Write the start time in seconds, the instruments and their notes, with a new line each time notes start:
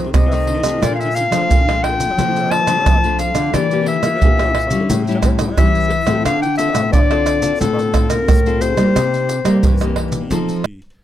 Already playing: nylon-string guitar F2 D#3 A3 C4
0.14 nylon-string guitar C3, clarinet D#5, pandeiro, tamborim, maracas, surdo
0.32 nylon-string guitar D#3 A3 C4, pandeiro, maracas
0.47 pandeiro
0.63 nylon-string guitar C3 F3 A3 D4, pandeiro, tamborim, maracas
0.82 nylon-string guitar A#2, clarinet D5, pandeiro, tamborim, maracas, surdo
0.95 clarinet F5
1.00 clarinet E5, pandeiro, maracas
1.15 clarinet F5, pandeiro, maracas
1.31 nylon-string guitar F3 A3 D4, pandeiro, tamborim, maracas
1.49 nylon-string guitar F2 A#2, pandeiro, maracas, surdo
1.68 nylon-string guitar F3 A3 D4, pandeiro, tamborim, maracas
1.83 clarinet G5, pandeiro, tamborim
2.00 pandeiro, maracas
2.17 nylon-string guitar A#2 F3 A3 D4, pandeiro, maracas, surdo
2.36 pandeiro, maracas
2.51 clarinet A5, pandeiro, tamborim
2.67 nylon-string guitar F3 A3 D4, pandeiro, tamborim, maracas
2.86 nylon-string guitar F2 F3, pandeiro, tamborim, maracas, surdo
3.04 nylon-string guitar F3 A3 D4, pandeiro, maracas
3.19 clarinet F5, pandeiro, maracas
3.35 nylon-string guitar D3, pandeiro, tamborim, maracas
3.54 nylon-string guitar E3 A#3 D4 G4, clarinet D5, pandeiro, tamborim, maracas, surdo
3.71 nylon-string guitar A#3 D4 G4, pandeiro, maracas
3.86 clarinet E5, pandeiro
4.03 nylon-string guitar A#3, pandeiro, tamborim, maracas
4.21 nylon-string guitar A#2 E3 A#3 D4 G4, pandeiro, maracas, surdo
4.39 pandeiro, tamborim, maracas
4.55 pandeiro, tamborim
4.71 nylon-string guitar G3 C#4 E4, pandeiro, maracas
4.89 nylon-string guitar A2, pandeiro, maracas, surdo
5.07 nylon-string guitar G3 C#4 E4, pandeiro, maracas
5.22 pandeiro, tamborim, maracas, surdo
5.39 pandeiro, tamborim, maracas
5.57 nylon-string guitar E3 G3 C#4 E4, clarinet E5, pandeiro, tamborim, maracas, surdo
5.75 pandeiro, maracas
5.90 pandeiro
6.07 nylon-string guitar A2 C4 F4 A4, pandeiro, tamborim, maracas
6.25 nylon-string guitar D3, clarinet F5, pandeiro, tamborim, maracas, surdo
6.42 clarinet G5, pandeiro, maracas
6.58 nylon-string guitar C4 F4 A4, clarinet E5, pandeiro, maracas
6.74 nylon-string guitar A2, pandeiro, tamborim, maracas
6.92 nylon-string guitar A2 D3, clarinet D5, pandeiro, maracas, surdo
7.11 nylon-string guitar C4 F4 A4, pandeiro, tamborim, maracas
7.26 pandeiro, tamborim, maracas
7.42 nylon-string guitar C4 F4 A4, pandeiro, maracas
7.60 nylon-string guitar A2 D3, clarinet A4, pandeiro, maracas, surdo
7.79 pandeiro, maracas
7.94 nylon-string guitar C4 F4 A4, pandeiro, tamborim, maracas, surdo
8.10 clarinet A#4, pandeiro, tamborim, maracas
8.28 nylon-string guitar A2, pandeiro, tamborim, maracas, surdo
8.46 nylon-string guitar C4 F4 A4, pandeiro, maracas
8.61 clarinet C5, pandeiro, maracas
8.77 nylon-string guitar G3 A#3 D#4 G4, pandeiro, tamborim, maracas
8.95 nylon-string guitar C3, pandeiro, tamborim, maracas, surdo
9.14 pandeiro, maracas
9.29 pandeiro, maracas
9.44 nylon-string guitar G3 A#3 D#4 G4, pandeiro, tamborim, maracas
9.63 nylon-string guitar G2 E3, pandeiro, maracas, surdo
9.81 nylon-string guitar A#3 D#4 G4, pandeiro, tamborim, maracas
9.96 pandeiro, tamborim
10.12 pandeiro, maracas
10.31 nylon-string guitar F3 C4 D#4 A4, pandeiro, maracas, surdo
10.49 pandeiro, maracas